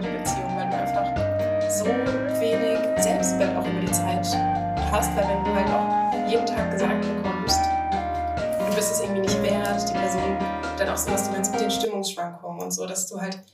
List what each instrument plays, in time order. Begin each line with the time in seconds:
Already playing: upright bass G1
0.03 nylon-string guitar D#3 A#3 D4, kick, closed hi-hat
0.25 upright bass C2, nylon-string guitar C3, bansuri G5, kick, cross-stick, closed hi-hat
0.49 closed hi-hat
0.70 nylon-string guitar D#3 A#3 D4, bansuri F5, closed hi-hat
0.94 kick, closed hi-hat
1.16 upright bass G2, nylon-string guitar G2, bansuri D#5, kick, cross-stick, closed hi-hat
1.39 nylon-string guitar D#3 A#3, closed hi-hat
1.61 closed hi-hat
1.83 nylon-string guitar G3 C4 D#4, bansuri D5, kick, closed hi-hat
2.06 upright bass A1, nylon-string guitar A2, bansuri C5, kick, cross-stick, closed hi-hat
2.28 bansuri D#5, closed hi-hat
2.51 nylon-string guitar G3 C4 D#4, closed hi-hat
2.74 kick, cross-stick, closed hi-hat
2.96 upright bass G#1, nylon-string guitar G#2 F#3 C4 D4, kick, closed hi-hat
3.19 nylon-string guitar F#3 C4, closed hi-hat
3.42 cross-stick, closed hi-hat
3.64 nylon-string guitar F3 A#3 D4, kick, closed hi-hat
3.87 upright bass G1, nylon-string guitar G2, bansuri F5, kick, cross-stick, closed hi-hat
4.10 closed hi-hat
4.32 nylon-string guitar F3 A#3 D4, bansuri G5, closed hi-hat
4.54 bansuri F5, kick, closed hi-hat
4.77 upright bass D2, nylon-string guitar D3, bansuri G5, kick, cross-stick, closed hi-hat
4.99 nylon-string guitar F3 A#3 D4, closed hi-hat
5.22 bansuri A#5, closed hi-hat
5.44 nylon-string guitar G#3 D4, kick, closed hi-hat
5.67 upright bass A#1, nylon-string guitar A#2, bansuri G#5, kick, cross-stick, closed hi-hat
5.90 closed hi-hat
6.11 nylon-string guitar G#3 B3 D4, bansuri F5, closed hi-hat
6.34 kick, cross-stick, closed hi-hat
6.57 upright bass F2, nylon-string guitar F3, bansuri D5, kick, closed hi-hat
6.79 nylon-string guitar G#3 B3 D4, closed hi-hat
7.02 cross-stick, closed hi-hat
7.24 nylon-string guitar G3 D4 F4, kick, closed hi-hat
7.47 upright bass D#2, nylon-string guitar D#3, bansuri G5, kick, cross-stick, closed hi-hat, shaker
7.70 closed hi-hat, shaker
7.92 nylon-string guitar G3 D4 F4, bansuri G5, closed hi-hat, shaker
7.97 bansuri F5
8.14 kick, closed hi-hat, shaker
8.37 upright bass A#1, nylon-string guitar A#2, bansuri D#5, kick, cross-stick, closed hi-hat, shaker
8.59 nylon-string guitar G3 F4, closed hi-hat, shaker
8.82 closed hi-hat, shaker
9.05 bansuri D5, kick, closed hi-hat, shaker
9.26 upright bass A#1, nylon-string guitar A#2 G#3 C#4 F4, bansuri D5, kick, cross-stick, closed hi-hat, shaker
9.34 bansuri C#5
9.51 bansuri E5, closed hi-hat, shaker
9.63 bansuri F5
9.73 closed hi-hat, shaker
9.94 nylon-string guitar G3 C#4 F4, kick, cross-stick, closed hi-hat, shaker
10.17 upright bass D#2, nylon-string guitar D#3, kick, closed hi-hat, shaker
10.39 nylon-string guitar G3 C#4 F4, closed hi-hat, shaker
10.63 cross-stick, closed hi-hat, shaker
10.85 kick, closed hi-hat, shaker
11.07 upright bass G#1, nylon-string guitar G#3 C4 G4 A#4, bansuri G#5, kick, cross-stick, closed hi-hat, shaker
11.12 bansuri G5
11.31 closed hi-hat, shaker
11.53 nylon-string guitar C4 G4 A#4, bansuri F5, closed hi-hat, shaker
11.76 kick, closed hi-hat, shaker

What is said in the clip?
die Beziehung, weil du einfach so wenig Selbstwert auch über die Zeit hast, weil wenn du halt auch jeden Tag gesagt bekommst, du bist es irgendwie nicht wert, die Person dann auch so, was du meinst mit den Stimmungsschwankungen und so, dass du halt